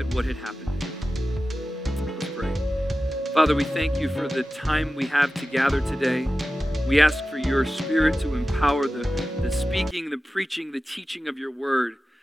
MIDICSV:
0, 0, Header, 1, 6, 480
1, 0, Start_track
1, 0, Key_signature, 3, "minor"
1, 0, Tempo, 697674
1, 76, Time_signature, 4, 2, 24, 8
1, 6816, End_track
2, 0, Start_track
2, 0, Title_t, "Soft synth lead"
2, 0, Program_c, 0, 80
2, 802, Note_on_c, 0, 69, 90
2, 1046, Note_on_c, 0, 71, 101
2, 1056, Note_off_c, 0, 69, 0
2, 1763, Note_on_c, 0, 73, 124
2, 1773, Note_off_c, 0, 71, 0
2, 3439, Note_off_c, 0, 73, 0
2, 4405, Note_on_c, 0, 74, 100
2, 4647, Note_on_c, 0, 73, 111
2, 4657, Note_off_c, 0, 74, 0
2, 4887, Note_on_c, 0, 76, 114
2, 4898, Note_off_c, 0, 73, 0
2, 5127, Note_on_c, 0, 74, 98
2, 5137, Note_off_c, 0, 76, 0
2, 5366, Note_on_c, 0, 73, 100
2, 5377, Note_off_c, 0, 74, 0
2, 5606, Note_on_c, 0, 69, 106
2, 5616, Note_off_c, 0, 73, 0
2, 6091, Note_on_c, 0, 71, 101
2, 6101, Note_off_c, 0, 69, 0
2, 6333, Note_on_c, 0, 73, 92
2, 6344, Note_off_c, 0, 71, 0
2, 6816, Note_off_c, 0, 73, 0
2, 6816, End_track
3, 0, Start_track
3, 0, Title_t, "String machine"
3, 0, Program_c, 1, 50
3, 0, Note_on_c, 1, 64, 78
3, 77, Note_on_c, 1, 69, 90
3, 78, Note_on_c, 1, 54, 83
3, 1977, Note_off_c, 1, 54, 0
3, 1977, Note_off_c, 1, 69, 0
3, 1996, Note_on_c, 1, 73, 88
3, 1997, Note_on_c, 1, 59, 87
3, 3409, Note_off_c, 1, 64, 0
3, 3422, Note_off_c, 1, 59, 0
3, 3422, Note_off_c, 1, 73, 0
3, 3915, Note_on_c, 1, 57, 83
3, 3915, Note_on_c, 1, 66, 72
3, 3916, Note_on_c, 1, 76, 92
3, 5816, Note_off_c, 1, 76, 0
3, 5838, Note_on_c, 1, 78, 89
3, 6816, Note_off_c, 1, 57, 0
3, 6816, Note_off_c, 1, 66, 0
3, 6816, Note_off_c, 1, 78, 0
3, 6816, End_track
4, 0, Start_track
4, 0, Title_t, "Tine electric piano"
4, 0, Program_c, 2, 4
4, 1276, Note_on_c, 2, 54, 83
4, 1282, Note_on_c, 2, 61, 71
4, 1287, Note_on_c, 2, 64, 73
4, 1295, Note_on_c, 2, 69, 84
4, 1385, Note_off_c, 2, 54, 0
4, 1388, Note_off_c, 2, 61, 0
4, 1391, Note_off_c, 2, 64, 0
4, 1395, Note_off_c, 2, 69, 0
4, 1421, Note_on_c, 2, 54, 74
4, 1427, Note_on_c, 2, 61, 66
4, 1432, Note_on_c, 2, 64, 65
4, 1437, Note_on_c, 2, 69, 80
4, 1496, Note_off_c, 2, 54, 0
4, 1499, Note_off_c, 2, 61, 0
4, 1501, Note_off_c, 2, 64, 0
4, 1504, Note_off_c, 2, 69, 0
4, 1658, Note_on_c, 2, 54, 91
4, 1665, Note_on_c, 2, 61, 80
4, 1669, Note_on_c, 2, 64, 82
4, 1676, Note_on_c, 2, 69, 95
4, 1793, Note_off_c, 2, 54, 0
4, 1796, Note_off_c, 2, 61, 0
4, 1798, Note_off_c, 2, 64, 0
4, 1802, Note_off_c, 2, 69, 0
4, 2377, Note_on_c, 2, 49, 82
4, 2385, Note_on_c, 2, 61, 76
4, 2390, Note_on_c, 2, 64, 74
4, 2396, Note_on_c, 2, 73, 90
4, 2824, Note_off_c, 2, 49, 0
4, 2828, Note_off_c, 2, 61, 0
4, 2830, Note_off_c, 2, 64, 0
4, 2833, Note_off_c, 2, 73, 0
4, 2857, Note_on_c, 2, 49, 93
4, 2862, Note_on_c, 2, 61, 85
4, 2869, Note_on_c, 2, 64, 87
4, 2875, Note_on_c, 2, 71, 103
4, 2934, Note_off_c, 2, 49, 0
4, 2936, Note_off_c, 2, 61, 0
4, 2940, Note_off_c, 2, 64, 0
4, 2943, Note_off_c, 2, 71, 0
4, 3185, Note_on_c, 2, 49, 72
4, 3200, Note_on_c, 2, 61, 63
4, 3211, Note_on_c, 2, 64, 66
4, 3221, Note_on_c, 2, 73, 75
4, 3431, Note_off_c, 2, 49, 0
4, 3438, Note_off_c, 2, 61, 0
4, 3443, Note_off_c, 2, 64, 0
4, 3448, Note_off_c, 2, 73, 0
4, 3903, Note_on_c, 2, 54, 98
4, 3917, Note_on_c, 2, 49, 90
4, 3927, Note_on_c, 2, 64, 88
4, 3940, Note_on_c, 2, 69, 110
4, 4629, Note_off_c, 2, 54, 0
4, 4636, Note_off_c, 2, 49, 0
4, 4641, Note_off_c, 2, 64, 0
4, 4648, Note_off_c, 2, 69, 0
4, 5115, Note_on_c, 2, 54, 81
4, 5123, Note_on_c, 2, 61, 73
4, 5127, Note_on_c, 2, 64, 73
4, 5132, Note_on_c, 2, 69, 88
4, 5225, Note_off_c, 2, 54, 0
4, 5228, Note_off_c, 2, 61, 0
4, 5231, Note_off_c, 2, 64, 0
4, 5233, Note_off_c, 2, 69, 0
4, 5257, Note_on_c, 2, 54, 71
4, 5263, Note_on_c, 2, 61, 65
4, 5268, Note_on_c, 2, 64, 69
4, 5275, Note_on_c, 2, 69, 79
4, 5334, Note_off_c, 2, 54, 0
4, 5337, Note_off_c, 2, 61, 0
4, 5340, Note_off_c, 2, 64, 0
4, 5343, Note_off_c, 2, 69, 0
4, 5498, Note_on_c, 2, 54, 95
4, 5503, Note_on_c, 2, 61, 83
4, 5508, Note_on_c, 2, 64, 83
4, 5515, Note_on_c, 2, 69, 105
4, 5632, Note_off_c, 2, 54, 0
4, 5635, Note_off_c, 2, 61, 0
4, 5637, Note_off_c, 2, 64, 0
4, 5641, Note_off_c, 2, 69, 0
4, 6218, Note_on_c, 2, 54, 78
4, 6222, Note_on_c, 2, 61, 75
4, 6227, Note_on_c, 2, 64, 77
4, 6232, Note_on_c, 2, 71, 91
4, 6664, Note_off_c, 2, 54, 0
4, 6666, Note_off_c, 2, 61, 0
4, 6669, Note_off_c, 2, 64, 0
4, 6671, Note_off_c, 2, 71, 0
4, 6695, Note_on_c, 2, 54, 98
4, 6704, Note_on_c, 2, 61, 84
4, 6710, Note_on_c, 2, 64, 94
4, 6713, Note_on_c, 2, 69, 111
4, 6773, Note_off_c, 2, 54, 0
4, 6778, Note_off_c, 2, 61, 0
4, 6780, Note_off_c, 2, 64, 0
4, 6782, Note_off_c, 2, 69, 0
4, 6816, End_track
5, 0, Start_track
5, 0, Title_t, "Fingered electric bass"
5, 0, Program_c, 3, 33
5, 81, Note_on_c, 3, 30, 86
5, 205, Note_off_c, 3, 30, 0
5, 461, Note_on_c, 3, 30, 95
5, 545, Note_off_c, 3, 30, 0
5, 702, Note_on_c, 3, 28, 96
5, 786, Note_off_c, 3, 28, 0
5, 799, Note_on_c, 3, 35, 83
5, 924, Note_off_c, 3, 35, 0
5, 1278, Note_on_c, 3, 37, 104
5, 1404, Note_off_c, 3, 37, 0
5, 1662, Note_on_c, 3, 30, 77
5, 1978, Note_off_c, 3, 30, 0
5, 1999, Note_on_c, 3, 37, 89
5, 2124, Note_off_c, 3, 37, 0
5, 2380, Note_on_c, 3, 37, 97
5, 2464, Note_off_c, 3, 37, 0
5, 2621, Note_on_c, 3, 35, 94
5, 2705, Note_off_c, 3, 35, 0
5, 2715, Note_on_c, 3, 42, 82
5, 2842, Note_off_c, 3, 42, 0
5, 3196, Note_on_c, 3, 32, 102
5, 3323, Note_off_c, 3, 32, 0
5, 3920, Note_on_c, 3, 30, 89
5, 4045, Note_off_c, 3, 30, 0
5, 4304, Note_on_c, 3, 30, 89
5, 4387, Note_off_c, 3, 30, 0
5, 4542, Note_on_c, 3, 28, 96
5, 4626, Note_off_c, 3, 28, 0
5, 4640, Note_on_c, 3, 35, 88
5, 4764, Note_off_c, 3, 35, 0
5, 5120, Note_on_c, 3, 37, 104
5, 5244, Note_off_c, 3, 37, 0
5, 5502, Note_on_c, 3, 30, 81
5, 5818, Note_off_c, 3, 30, 0
5, 5837, Note_on_c, 3, 30, 96
5, 5963, Note_off_c, 3, 30, 0
5, 6222, Note_on_c, 3, 30, 99
5, 6306, Note_off_c, 3, 30, 0
5, 6458, Note_on_c, 3, 28, 93
5, 6543, Note_off_c, 3, 28, 0
5, 6561, Note_on_c, 3, 35, 84
5, 6685, Note_off_c, 3, 35, 0
5, 6816, End_track
6, 0, Start_track
6, 0, Title_t, "Drums"
6, 77, Note_on_c, 9, 36, 107
6, 78, Note_on_c, 9, 51, 82
6, 146, Note_off_c, 9, 36, 0
6, 146, Note_off_c, 9, 51, 0
6, 318, Note_on_c, 9, 51, 68
6, 386, Note_off_c, 9, 51, 0
6, 555, Note_on_c, 9, 51, 88
6, 565, Note_on_c, 9, 38, 112
6, 624, Note_off_c, 9, 51, 0
6, 634, Note_off_c, 9, 38, 0
6, 700, Note_on_c, 9, 51, 44
6, 768, Note_off_c, 9, 51, 0
6, 795, Note_on_c, 9, 51, 62
6, 864, Note_off_c, 9, 51, 0
6, 940, Note_on_c, 9, 36, 91
6, 1009, Note_off_c, 9, 36, 0
6, 1034, Note_on_c, 9, 51, 85
6, 1103, Note_off_c, 9, 51, 0
6, 1276, Note_on_c, 9, 51, 61
6, 1344, Note_off_c, 9, 51, 0
6, 1517, Note_on_c, 9, 51, 91
6, 1527, Note_on_c, 9, 38, 114
6, 1586, Note_off_c, 9, 51, 0
6, 1596, Note_off_c, 9, 38, 0
6, 1756, Note_on_c, 9, 36, 99
6, 1757, Note_on_c, 9, 51, 68
6, 1825, Note_off_c, 9, 36, 0
6, 1826, Note_off_c, 9, 51, 0
6, 1994, Note_on_c, 9, 51, 85
6, 1996, Note_on_c, 9, 36, 104
6, 2063, Note_off_c, 9, 51, 0
6, 2065, Note_off_c, 9, 36, 0
6, 2143, Note_on_c, 9, 51, 39
6, 2211, Note_off_c, 9, 51, 0
6, 2240, Note_on_c, 9, 51, 68
6, 2309, Note_off_c, 9, 51, 0
6, 2380, Note_on_c, 9, 51, 42
6, 2449, Note_off_c, 9, 51, 0
6, 2477, Note_on_c, 9, 51, 89
6, 2487, Note_on_c, 9, 38, 117
6, 2546, Note_off_c, 9, 51, 0
6, 2556, Note_off_c, 9, 38, 0
6, 2620, Note_on_c, 9, 36, 90
6, 2689, Note_off_c, 9, 36, 0
6, 2718, Note_on_c, 9, 51, 53
6, 2787, Note_off_c, 9, 51, 0
6, 2956, Note_on_c, 9, 51, 70
6, 2966, Note_on_c, 9, 38, 98
6, 3025, Note_off_c, 9, 51, 0
6, 3035, Note_off_c, 9, 38, 0
6, 3102, Note_on_c, 9, 51, 38
6, 3170, Note_off_c, 9, 51, 0
6, 3201, Note_on_c, 9, 51, 65
6, 3269, Note_off_c, 9, 51, 0
6, 3452, Note_on_c, 9, 38, 62
6, 3521, Note_off_c, 9, 38, 0
6, 3593, Note_on_c, 9, 38, 59
6, 3661, Note_off_c, 9, 38, 0
6, 3687, Note_on_c, 9, 38, 81
6, 3755, Note_off_c, 9, 38, 0
6, 3830, Note_on_c, 9, 38, 76
6, 3899, Note_off_c, 9, 38, 0
6, 3917, Note_on_c, 9, 36, 104
6, 3918, Note_on_c, 9, 51, 80
6, 3986, Note_off_c, 9, 36, 0
6, 3987, Note_off_c, 9, 51, 0
6, 4158, Note_on_c, 9, 51, 69
6, 4227, Note_off_c, 9, 51, 0
6, 4399, Note_on_c, 9, 51, 89
6, 4408, Note_on_c, 9, 38, 122
6, 4467, Note_off_c, 9, 51, 0
6, 4477, Note_off_c, 9, 38, 0
6, 4543, Note_on_c, 9, 51, 45
6, 4612, Note_off_c, 9, 51, 0
6, 4641, Note_on_c, 9, 51, 65
6, 4710, Note_off_c, 9, 51, 0
6, 4780, Note_on_c, 9, 36, 100
6, 4849, Note_off_c, 9, 36, 0
6, 4876, Note_on_c, 9, 51, 84
6, 4945, Note_off_c, 9, 51, 0
6, 5116, Note_on_c, 9, 51, 65
6, 5185, Note_off_c, 9, 51, 0
6, 5353, Note_on_c, 9, 51, 88
6, 5363, Note_on_c, 9, 38, 114
6, 5422, Note_off_c, 9, 51, 0
6, 5432, Note_off_c, 9, 38, 0
6, 5595, Note_on_c, 9, 36, 94
6, 5596, Note_on_c, 9, 51, 72
6, 5664, Note_off_c, 9, 36, 0
6, 5664, Note_off_c, 9, 51, 0
6, 5835, Note_on_c, 9, 36, 105
6, 5835, Note_on_c, 9, 51, 81
6, 5904, Note_off_c, 9, 36, 0
6, 5904, Note_off_c, 9, 51, 0
6, 5978, Note_on_c, 9, 51, 42
6, 6047, Note_off_c, 9, 51, 0
6, 6074, Note_on_c, 9, 51, 64
6, 6143, Note_off_c, 9, 51, 0
6, 6217, Note_on_c, 9, 51, 42
6, 6285, Note_off_c, 9, 51, 0
6, 6311, Note_on_c, 9, 51, 89
6, 6321, Note_on_c, 9, 38, 119
6, 6380, Note_off_c, 9, 51, 0
6, 6390, Note_off_c, 9, 38, 0
6, 6457, Note_on_c, 9, 36, 96
6, 6525, Note_off_c, 9, 36, 0
6, 6551, Note_on_c, 9, 51, 68
6, 6620, Note_off_c, 9, 51, 0
6, 6695, Note_on_c, 9, 36, 97
6, 6764, Note_off_c, 9, 36, 0
6, 6791, Note_on_c, 9, 51, 78
6, 6816, Note_off_c, 9, 51, 0
6, 6816, End_track
0, 0, End_of_file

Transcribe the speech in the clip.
at what had happened to him. Let's pray. Father, we thank you for the time we have to gather today. We ask for your spirit to empower the, the speaking, the preaching, the teaching of your word.